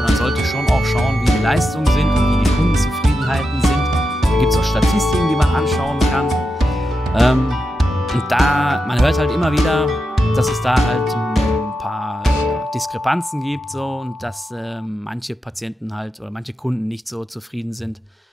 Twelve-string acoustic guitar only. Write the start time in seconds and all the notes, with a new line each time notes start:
0.07 F#3 A3 C#4 F#4
0.38 A3 C#4 F#4
0.67 D3 F#3 A3 C#4 F#4
0.96 A3 C#4 F#4
1.26 F#3 A3 C#4 F#4
1.56 A3 C#4 F#4
1.85 G2 D3 G3 B3 D4 G4
2.14 G3 B3 D4 G4
2.44 G3 B3 D4 G4
2.74 G3 B3 D4 G4
3.04 G2 D3 G3 B3 D4 G4
3.34 G3 B3 D4 G4
3.62 G3 B3 D4 G4
3.92 G3 B3 D4 G4
4.23 A2 E3 G3 A3 C#4 A4
4.53 A3 C#4 A4
4.82 G3 A3 C#4 A4
5.12 G3 A3 C#4 A4
5.41 A2 E3 G3 A3 C#4 A4
5.71 G3 A3 C#4 A4
6.00 G3 A3 C#4 A4
6.29 G3 A3 C#4 A4
6.59 B2 F#3 D4 F#4 B4
6.89 D4 F#4 B4
7.18 F#3 D4 F#4 B4
7.49 D4 F#4 B4
7.79 B2 F#3 D4 F#4 B4
8.09 D4 F#4 B4
8.39 F#3 D4 F#4 B4
8.68 D4 F#4 B4
8.99 D3 A3 F#4 A4
9.28 F#4 A4
9.57 A3 F#4 A4
9.87 F#4 A4
10.17 D3 A3 F#4 A4
10.47 F#4 A4
10.76 A3 F#4 A4
11.06 F#4 A4
11.36 D3 A3 C#4 F#4 A4
12.26 D3 A3 C#4 F#4 A4